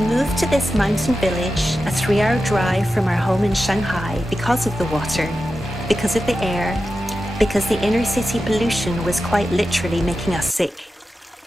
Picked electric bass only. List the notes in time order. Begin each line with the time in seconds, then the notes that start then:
Already playing: D#1
0.28 F1
0.76 D#1
1.08 C1
1.57 D#1
1.89 C1
2.71 A#1
3.52 C1
4.00 A#1
4.80 D#1
5.61 C1
6.42 D#1
6.76 G1
7.56 C1
8.85 D#1
9.19 F1
10.01 C1